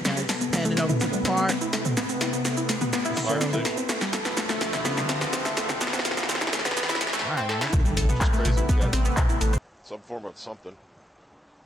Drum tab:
HH |----o-------o-------o-------o---|----o-------o-------o-------o---|----o-------o-------o-------o---|----o-------o-------o-----------|
SH |x-x-x-x-x-x-x-x-x-x-x-x-x-x-x-x-|x-x-x-x-x-x-x-x-x-x-x-x-x-x-x-x-|x-x-x-x-x-x-x-x-x-x-x-x-x-x-x-x-|x-x-x-x-x-x-x-x-x-x-x-x---------|
CP |--------------------------------|--------------------------------|--------------------------------|--------------------------------|
SD |o---o---o---o---o---o---o---o---|o---o---o---o---o---o---o---o---|o-o-o-o-o-o-o-o-o-o-o-o-o-o-o-o-|oooooooooooooooooooooooo----o-o-|
T2 |--------------o---------------o-|--------------o-----o-----o-----|--------------o---------------o-|--------------o-----o-----------|
BD |--------------------------------|--------------------------------|--------------------------------|--------------------------------|

HH |----o-------o-------o-------o---|
SH |x-x-x-x-x-x-x-x-x-x-x-x-x-x-x-x-|
CP |--------x---------------x-------|
SD |r---------r---------r---------r-|
T2 |o-----o-----o-----o-----o-----o-|
BD |o-------o-------o-------o-------|